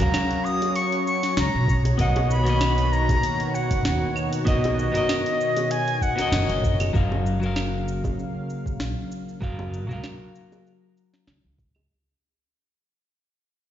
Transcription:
Already playing: F#3 C#4 F#4 C#5 A#5
0.00 C#2 F#4 A#4 F5, open hi-hat, cabasa
0.14 snare, open hi-hat, cabasa, claves
0.31 open hi-hat
0.45 D#6, cabasa
0.62 open hi-hat, high bongo, cabasa
0.76 C#6, open hi-hat, cabasa
0.92 open hi-hat
1.07 C#6, cabasa
1.23 snare, open hi-hat, cabasa
1.37 C#2 A#5, snare, open hi-hat, cabasa
1.54 B1
1.67 B2 D#3 F#4, kick, cabasa
1.85 open hi-hat, high bongo, cabasa
1.98 B1 B3 F#4 A#4 D#5 F#5, kick, open hi-hat, cabasa
2.16 open hi-hat, high bongo
2.31 B5, cabasa
2.43 A#3 B3 F#4, open hi-hat
2.47 D#5, cabasa
2.61 snare, open hi-hat, cabasa, claves
2.78 open hi-hat
2.92 A#5, cabasa
3.09 kick, open hi-hat, high bongo, cabasa
3.23 open hi-hat, cabasa
3.40 open hi-hat
3.54 F#5, cabasa
3.71 F#1, kick, open hi-hat, cabasa
3.85 D#2, snare, open hi-hat, cabasa
4.16 cabasa, claves
4.33 open hi-hat, cabasa
4.45 B1 B3 F#4 A#4 D#5, kick, open hi-hat, cabasa
4.64 open hi-hat, high bongo
4.79 cabasa
4.92 F#1 B3 F#4 A#4, open hi-hat
4.96 D#5, cabasa
5.09 snare, open hi-hat, cabasa, claves
5.26 open hi-hat
5.41 cabasa
5.57 open hi-hat, high bongo, cabasa
5.71 G#5, open hi-hat, cabasa
5.88 open hi-hat
6.02 F#5, kick, cabasa
6.16 B3 F#4 A#4, snare, open hi-hat, cabasa
6.21 D#5
6.32 F#1, snare, open hi-hat, cabasa
6.49 F#1, open hi-hat
6.63 kick, cabasa
6.80 open hi-hat, high bongo, cabasa, claves
6.93 F#1 C#3 F#3 A#3 F#4 A#4 F5, kick, cabasa
7.12 high bongo
7.26 cabasa
7.40 F#3 F#4 A#4, cabasa
7.46 F5
7.56 snare, cabasa, claves
7.88 cabasa
8.04 kick, high bongo, cabasa
8.19 cabasa
8.50 cabasa
8.66 C#2, kick, cabasa
8.80 A#1, snare, cabasa
9.12 cabasa
9.29 cabasa
9.41 F#1 F#3 F#4 A#4 F5, kick, cabasa
9.59 high bongo
9.74 cabasa
9.87 C#2 F#3 F#4, cabasa
9.91 A#4 F5
10.04 snare, cabasa, claves
10.35 cabasa
10.52 high bongo, cabasa
10.67 cabasa
10.97 cabasa
11.14 snare, cabasa
11.27 C#2, snare, cabasa
11.45 C#2
11.58 kick, cabasa
11.75 high bongo, cabasa, claves

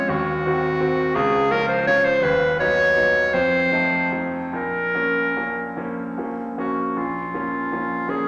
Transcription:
Already playing: F2 G#3 C#4 F4 C#5
0.08 D#1 D#2 F#4
0.46 D#3 C4 F#4
0.80 D#3 C4 F#4
1.15 C#2 G#4
1.51 F3 C#4 F4 A#4
1.68 C5
1.87 F3 C#4 F4 C#5
2.04 C5
2.22 D#1 D#2 B4
2.60 F#3 B3 D#4 C#5
2.96 F#3 B3 D#4
3.34 F2 C5
3.72 F3 A3 D#4
4.12 F3 A3 D#4
4.53 A#1 A#4
4.95 F3 A#3 C#4
5.37 F3 A#3 C#4
5.77 F3 A#3 C#4
6.18 F3 A#3 C#4
6.58 F3 A#3 C#4 F#4
6.97 A#1 F4
7.34 F3 A#3 C#4
7.72 F3 A#3 C#4
8.08 F3 A#3 C#4 G#4

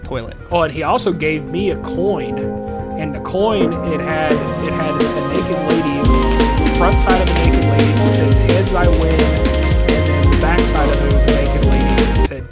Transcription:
0.47 G#3 C4 A#4 G5, closed hi-hat
0.64 closed hi-hat
0.82 closed hi-hat
0.99 closed hi-hat
1.17 closed hi-hat
1.34 closed hi-hat
1.43 closed hi-hat
1.52 closed hi-hat
1.69 closed hi-hat
1.87 closed hi-hat
2.04 closed hi-hat
2.13 closed hi-hat
2.21 closed hi-hat
2.39 closed hi-hat
2.56 closed hi-hat
2.65 closed hi-hat
2.74 closed hi-hat
2.83 closed hi-hat
2.91 closed hi-hat
3.09 closed hi-hat
3.26 F3 C#4 C5 D#5, closed hi-hat
3.44 closed hi-hat
3.61 snare, closed hi-hat
3.78 closed hi-hat
3.96 closed hi-hat
4.05 closed hi-hat
4.13 closed hi-hat
4.22 closed hi-hat
4.30 snare, closed hi-hat
4.48 closed hi-hat
4.65 closed hi-hat
4.83 closed hi-hat
4.92 closed hi-hat
5.00 snare, closed hi-hat
5.18 closed hi-hat
5.35 snare, closed hi-hat
5.44 closed hi-hat
5.52 G#5, closed hi-hat
5.61 closed hi-hat
5.70 snare, closed hi-hat
5.87 closed hi-hat
6.02 G#1 A#3 C4 D#4 A#4 C6, kick, closed hi-hat, ride, crash
6.08 G4
6.14 snare
6.22 A#5, closed hi-hat, ride
6.31 snare
6.40 snare, closed hi-hat, ride
6.55 A#3 C4 D#4 G5, kick, open hi-hat, ride
6.60 G4
6.66 snare
6.75 closed hi-hat, ride
6.84 closed hi-hat
6.92 D#1, kick, closed hi-hat, ride
7.01 closed hi-hat, ride
7.10 F5, snare, closed hi-hat, ride
7.19 C2
7.27 G5, snare, open hi-hat, ride
7.36 snare, ride
7.42 A#3 C4 D#4 F5, kick, closed hi-hat, ride
7.48 G4
7.53 snare, ride
7.62 G#2, closed hi-hat, ride
7.71 closed hi-hat
7.79 snare, closed hi-hat, ride
7.94 A#3 C4 D#4 D#5, snare, open hi-hat, ride
8.00 G#4
8.05 snare
8.14 closed hi-hat, ride
8.23 closed hi-hat
8.32 kick, closed hi-hat, ride
8.40 closed hi-hat
8.49 snare, closed hi-hat, open hi-hat
8.67 D#1, open hi-hat, ride
8.81 C#2 F3 D#4 F4 G#4 C6, kick, closed hi-hat, ride
8.87 C5
8.93 snare
9.01 closed hi-hat, ride
9.11 snare
9.19 snare, closed hi-hat, ride
9.34 D#4 F4 G#4, kick, open hi-hat, ride
9.39 C5
9.45 snare
9.54 closed hi-hat, ride
9.63 snare, closed hi-hat
9.71 G#1, kick, closed hi-hat, ride
9.80 closed hi-hat, ride
9.89 snare, closed hi-hat, ride
9.98 F2
10.06 open hi-hat, ride
10.21 D#4 F4 G#4, kick, closed hi-hat, ride
10.26 C5
10.32 snare, ride
10.41 G#1, closed hi-hat, ride
10.50 closed hi-hat
10.58 snare, closed hi-hat, ride
10.73 D#4 F4 G#4, snare, open hi-hat, ride
10.79 C#5
10.85 snare
10.93 closed hi-hat, ride
11.02 closed hi-hat
11.10 D#5, kick, closed hi-hat, ride
11.20 closed hi-hat
11.28 snare, closed hi-hat, open hi-hat
11.45 G#1 F5, open hi-hat, ride
11.61 G#1 A#3 C4 D#4 A#4 G#5, kick, closed hi-hat, ride
11.66 G3
11.72 snare
11.80 closed hi-hat, ride
11.89 snare
11.98 snare, closed hi-hat, ride
12.13 A#3 C4 D#4 A#5, kick, open hi-hat, ride
12.19 G4

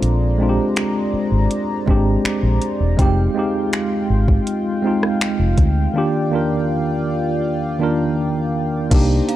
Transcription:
Already playing: G#3 C4 D4 F4 C5 D5 A#5
0.02 A#1, closed hi-hat
0.38 G#3 C4 D4
0.43 F4
0.49 G4
0.76 finger snap, closed hi-hat
1.13 muted fingered electric bass stroke
1.32 G#1
1.51 closed hi-hat
1.86 G#1 G#3 C4 D4, kick
1.91 G4
2.25 finger snap, muted fingered electric bass stroke, closed hi-hat
2.43 A#1
2.62 closed hi-hat
2.80 E1
2.97 F1 G#3 C4 D#4 F4 F5 G5, kick, closed hi-hat
3.02 G4
3.34 G#3 C4 D#4
3.39 G4
3.73 finger snap, closed hi-hat
4.10 G#1
4.28 kick
4.47 closed hi-hat
4.82 G#3 C4 D#4
4.87 F4
5.03 cross-stick
5.21 finger snap, closed hi-hat
5.39 F1
5.58 D2, kick, closed hi-hat
5.94 D#3 A#3 D4 F4 D5
5.98 G4
6.31 D#3 A#3 D4 F4
6.35 A#4
7.79 D#3 A#3 D4 F4
7.83 A#4
8.90 C2 D#3 A#3 D4 D#4 C5 D5 A#5, kick, closed hi-hat, crash
8.95 G4
9.28 F5, closed hi-hat

